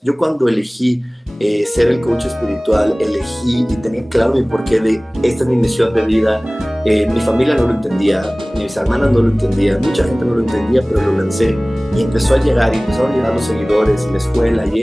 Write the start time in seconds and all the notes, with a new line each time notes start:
1.26 A#2 E3 G#3 C#4, kick, open hi-hat
1.63 A#4
1.75 D#2 A#2 E3 G#3 A#3 C#4 E4 G#4, closed hi-hat
2.07 D#4 A#4 C#5 G5, open hi-hat
2.11 D#5
2.23 D#3 A#3 C#4 G4, kick, open hi-hat
2.72 D#2 D#3 A#3 C#4 D#4 G4 C#5, cross-stick, closed hi-hat
3.05 C#5, open hi-hat
3.20 C#3 B3 E4 G#4 B4 C#5 G#5, kick, open hi-hat
3.53 B3 D#4 E4 G#4
3.69 D#2 C#3 B3 E4 G#4, closed hi-hat
4.17 D#3 A#3 C#4 G4, kick, open hi-hat
4.50 A#3 C#4 D#4 G4 A#4 C#5 G5
4.66 D#2 D#3 A#3 C#4 G4, cross-stick, closed hi-hat
5.14 A#2 E3 G#3 A#3 C#4 E4 G#4, kick, open hi-hat
5.48 A#4
5.63 D#2 A#2 E3 G#3 C#4, closed hi-hat
5.95 D#4 A#4 C#5 D#5 G5
6.11 D#3 A#3 C#4 G4 C#5, kick, open hi-hat
6.43 A#3 C#4 D#4 G4 E5
6.59 D#2 D#3 A#3 C#4 D#4 G4 A#4 C#5 D#5 G5, cross-stick, closed hi-hat
7.08 C#3 B3 D#4 E4 G#4 B4 C#5 E5 G#5, kick, open hi-hat
7.57 D#2 C#3 B3 E4 G#4, closed hi-hat
7.89 A#3 C#4 D#4 G4 A#4 C#5 A#5, open hi-hat
8.05 D#3 A#3 C#4 G4 D#5, snare
8.22 snare
8.38 G3 C#4 D#4 A#4, snare
8.54 D#2 D#3 A#3 C#4 G4, snare
8.86 kick, crash
8.90 B3 F#4 A#4 C#5
9.02 G#1 G#2 F#3 B3 C#4, kick
9.38 B3 F#4 A#4 D#5
9.51 G#2 F#3 B3 C#4, closed hi-hat
9.56 F#3 A#3 D#4 B4
9.83 F#3 B3 C#4 D#4 F#4 A#4 B4 C#5 A#5, muted upright bass stroke, snare, ride
9.99 D#2 G#2 F#3 B3 C#4
10.34 F#3 B3 D#4 G#4
10.47 G#2 F#3 B3 C#4 F#4 B4 C#5 A#5, cross-stick, closed hi-hat
10.51 F#3 D#4 G#4
10.81 E3 C#4 G#4 A4, open hi-hat
10.96 F#2 F#3 A3 E4 F#4 G#4 A4 E5 G#5, kick, open hi-hat
11.28 G#3 A3 C#4 E4
11.43 C#2 F#3 A3 E4 G#4, closed hi-hat
11.76 open hi-hat
11.91 B1 B2 F#3 A3 C#4 D#4, kick, open hi-hat
12.25 A3 D#4 F#4 B4 D#5 A5, kick
12.41 B2 F#3 A3 D#4, cross-stick, closed hi-hat
12.73 B3 F#4 G#4 D#5, muted upright bass stroke, snare, ride
12.88 E2 A#2 E3 F#3 G#3 A#3 D#4 G#4 D#5 F#5 A#5
12.92 D#4 G#4
13.24 B3 F#4 G#4 E5
13.38 E3 A#3 D#4 F#4 G#4 C#5, closed hi-hat
13.69 G#3 D#4 F#4 G#4 B4 D#5 F#5 C#6, muted upright bass stroke, open hi-hat
13.85 B1 E3 A#3 D#4 G#4, kick, open hi-hat
14.22 G#3 D#4 F#4 A#4
14.34 E3 G#3 A#3 D#4 F#4 G#4 A#4, cross-stick, closed hi-hat
14.49 E2
14.66 D#2 E4, open hi-hat
14.70 G#3 D4 B4